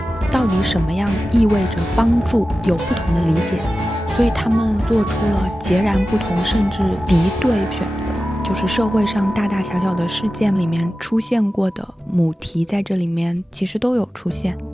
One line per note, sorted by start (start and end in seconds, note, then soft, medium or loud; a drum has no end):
0.00 0.19 E3 medium
0.00 7.05 A3 medium
0.00 0.20 C#4 medium
0.00 0.22 E4 medium
0.00 0.20 A4 medium
0.08 0.19 F#1 medium
0.21 0.45 D1 loud
0.21 2.49 F#3 medium
0.21 0.36 D4 medium
0.21 2.49 D4 medium
0.21 7.05 A4 medium
0.21 kick loud
0.21 floor tom medium
0.35 0.63 C#4 medium
0.35 muted overdriven electric guitar stroke soft
0.35 mid tom medium
0.49 0.74 D1 medium
0.49 0.68 A2 medium
0.49 0.68 D3 medium
0.49 0.69 A3 medium
0.49 0.69 F#4 medium
0.64 floor tom medium
0.78 muted overdriven electric guitar stroke soft
0.78 kick loud
1.07 1.31 D1 medium
1.07 1.21 A2 medium
1.07 1.21 D3 medium
1.07 1.21 A3 medium
1.07 1.20 F#4 medium
1.07 floor tom medium
1.07 mid tom medium
1.22 muted overdriven electric guitar stroke soft
1.35 muted overdriven electric guitar stroke soft
1.35 kick loud
1.35 floor tom medium
1.50 1.97 D1 medium
1.50 1.69 A2 medium
1.50 1.69 D3 medium
1.50 1.69 A3 medium
1.50 1.69 F#4 medium
1.50 floor tom medium
1.79 1.98 A2 medium
1.79 1.98 D3 medium
1.79 1.97 A3 medium
1.79 1.97 F#4 medium
1.93 kick loud
2.07 2.31 D1 medium
2.07 floor tom medium
2.21 floor tom medium
2.50 2.74 A1 medium
2.50 4.78 E3 medium
2.50 4.77 C#4 medium
2.50 kick loud
2.50 floor tom medium
2.64 muted overdriven electric guitar stroke soft
2.64 mid tom medium
2.79 2.97 A3 medium
2.79 2.98 C#4 medium
2.79 2.98 E4 medium
2.79 2.98 A4 medium
2.79 3.36 C#5 loud
2.93 floor tom medium
3.07 3.65 F#2 medium
3.07 muted overdriven electric guitar stroke soft
3.07 kick loud
3.36 3.50 A3 medium
3.36 3.50 C#4 medium
3.36 3.50 E4 medium
3.36 3.50 A4 medium
3.36 3.57 B4 medium
3.36 floor tom medium
3.36 mid tom medium
3.51 muted overdriven electric guitar stroke soft
3.57 3.64 G#4 medium
3.64 3.88 A2 medium
3.64 4.09 A4 medium
3.64 muted overdriven electric guitar stroke soft
3.64 kick medium
3.64 floor tom medium
3.78 3.98 A3 medium
3.78 3.98 C#4 medium
3.78 3.98 E4 medium
3.78 3.97 A4 medium
3.78 floor tom medium
4.07 4.32 A1 medium
4.07 4.27 A3 medium
4.07 4.26 C#4 medium
4.07 4.26 E4 medium
4.07 4.51 G4 medium
4.07 4.26 A4 medium
4.22 kick loud
4.36 floor tom medium
4.51 4.59 F#4 medium
4.51 floor tom medium
4.66 4.77 F#1 medium
4.79 5.03 D1 medium
4.79 7.07 F#3 medium
4.79 7.07 D4 medium
4.79 4.87 E4 medium
4.79 kick loud
4.79 floor tom medium
4.93 5.22 F#4 medium
4.93 muted overdriven electric guitar stroke soft
4.93 mid tom medium
5.07 5.32 D1 medium
5.07 5.26 A2 medium
5.07 5.26 D3 medium
5.07 5.27 A3 medium
5.07 5.27 F#4 medium
5.07 mid tom medium
5.22 floor tom medium
5.36 muted overdriven electric guitar stroke soft
5.36 kick loud
5.36 snare medium
5.36 floor tom medium
5.65 5.89 D1 medium
5.65 5.80 A2 medium
5.65 5.79 D3 medium
5.65 5.79 A3 medium
5.65 5.79 F#4 medium
5.65 floor tom medium
5.65 mid tom medium
5.80 muted overdriven electric guitar stroke soft
5.93 6.21 B4 medium
5.93 muted overdriven electric guitar stroke soft
5.93 kick loud
5.93 high tom medium
6.08 6.20 D1 medium
6.08 6.27 A2 medium
6.08 6.27 D3 medium
6.08 6.27 A3 medium
6.08 6.27 F#4 medium
6.08 high tom medium
6.21 6.49 F#1 medium
6.21 6.36 A4 medium
6.36 6.56 A2 medium
6.36 6.56 D3 medium
6.36 6.55 A3 medium
6.36 6.55 F#4 medium
6.36 6.41 G4 medium
6.36 mid tom medium
6.50 6.77 E1 medium
6.50 7.04 A4 medium
6.50 kick loud
6.50 snare medium
6.80 7.06 D1 medium
6.80 floor tom medium
6.94 floor tom medium
7.07 10.85 D1 medium
7.07 10.88 D2 medium
7.07 10.89 A2 medium
7.07 10.89 D3 medium
7.07 10.15 F#3 medium
7.07 10.15 A3 medium
7.07 10.90 A3 medium
7.07 10.14 D4 medium
7.07 10.14 A4 medium
7.07 kick loud
7.07 crash medium
7.12 10.90 F#4 medium